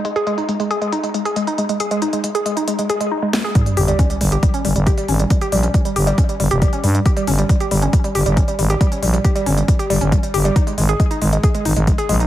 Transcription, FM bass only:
\new Staff \with { instrumentName = "FM bass" } { \clef bass \time 4/4 \tempo 4 = 137 r1 | r1 | r8 g,,16 r8. g,,16 r8. g,,16 g,,16 r8 aes,,16 r16 | r8 bes,,16 r8. g,,16 r8. g,,16 f,,16 r8 g,16 r16 |
r8 g,,16 r8. g,,16 r8. g,,16 g,,16 r8 aes,,16 r16 | r8 bes,,16 r8. g,,16 r8. g,,16 g,,16 r8 g,,16 r16 | r8 aes,,16 r8. aes,,16 r8. aes,,16 aes,,16 r8 bes,,16 r16 | }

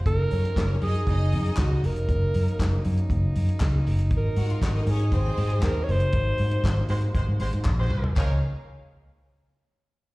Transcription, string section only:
\new Staff \with { instrumentName = "String section" } { \time 4/4 \key ges \lydian \tempo 4 = 118 r8 <des' des''>16 <c' c''>16 <des' des''>16 <des' des''>16 <ees' ees''>8 <ees' ees''>4. r8 | r1 | r8 <ges' ges''>16 <f' f''>16 <ges' ges''>16 <ees' ees''>16 <des' des''>8 <c' c''>4. r8 | r1 |
<bes aes' f''>8 r2. r8 | }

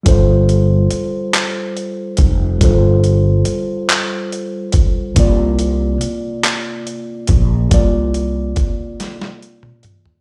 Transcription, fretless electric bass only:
\new Staff \with { instrumentName = "Fretless electric bass" } { \clef bass \time 6/8 \key g \minor \tempo 4. = 47 g,,4 r4. f,,8 | g,,4 r2 | c,4 r4. bes,,8 | c,4 r2 | }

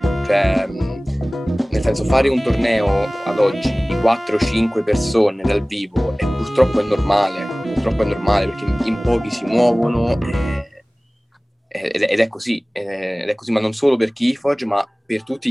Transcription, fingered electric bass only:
\new Staff \with { instrumentName = "Fingered electric bass" } { \clef bass \time 4/4 \key des \mixolydian \tempo 4 = 117 des,8 r16 des,16 r8 ces,16 r16 des,8 r16 f,16 r16 des,16 bes,,16 ces,16 | des,8 r16 ces,16 r8 des,16 r4 r16 des,8 ces,16 r16 | r8 des,8 r8 des,8 r8 des,8 r8 des,8 | des,8 r16 ces,16 r8 des,16 r4 r16 des,8 ces,16 r16 |
des,8 r16 des,16 r8 ces,16 r4. des,16 bes,,16 ces,16 | des,8 r2. r8 | }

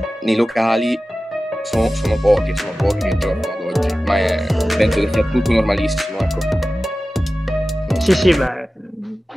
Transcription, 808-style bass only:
\new Staff \with { instrumentName = "808-style bass" } { \clef bass \time 4/4 \key gis \minor \tempo 4 = 141 r1 | gis,,8. gis,,8 g,,16 gis,,8 r8 gis,8 b,,16 gis,,8 dis,16 | r8. dis,4.~ dis,16 dis,8. gis,,8 dis,16 | gis,,8. gis,,8 b,,16 gis,,8 r8 gis,,8. gis,,8 b,,16 |
r8. gis,,4.~ gis,,16 dis,8. gis,,8. | }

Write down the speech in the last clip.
nei locali sono, sono, poche, sono poche che giocano ad oggi, ma è, penso che sia tutto normalissimo, ecco. Non... Sì, sì, beh,